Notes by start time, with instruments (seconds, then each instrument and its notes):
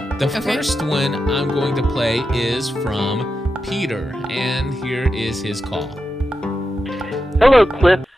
Already playing: kora G2 G4 F5 G5
0.00 kora E5
0.11 kora D5, calabash thump, calabash click
0.22 kora D3 E5
0.34 kora D5
0.45 kora F5
0.57 kora E5
0.68 kora C5, calabash thump
0.80 kora D5, calabash click
0.91 kora G2 A4
1.03 kora B4
1.15 kora G4
1.26 kora A4, calabash thump
1.38 kora F4
1.49 kora G4, calabash click
1.61 kora D3 E4
1.72 kora F4
1.84 kora E4, calabash thump
1.95 kora F4
2.06 kora D4, calabash click
2.18 kora E4, calabash click
2.29 kora C3, calabash thump
2.52 kora G4
2.75 kora A4, calabash click
2.87 calabash thump, calabash click
2.98 kora G3
3.21 kora G4
3.45 calabash thump
3.56 calabash click
3.67 kora C3
4.02 calabash thump
4.13 kora F4
4.24 calabash click
4.36 kora G3
4.59 calabash thump
4.82 kora G4, calabash click
5.05 kora G2, calabash thump
5.28 kora D5
5.51 kora E5
5.64 calabash thump, calabash click
5.74 kora D3, calabash click
5.97 kora D5, calabash click
6.20 calabash thump
6.32 calabash click
6.43 kora G2
6.78 calabash thump, calabash click
6.89 kora C5
7.01 calabash click
7.11 kora D3
7.35 calabash thump
7.48 calabash click
7.57 kora D5
7.71 calabash click
7.80 kora C3, calabash thump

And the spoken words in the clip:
The first one I'm going to play is from Peter, and here is his call. Hello, Cliff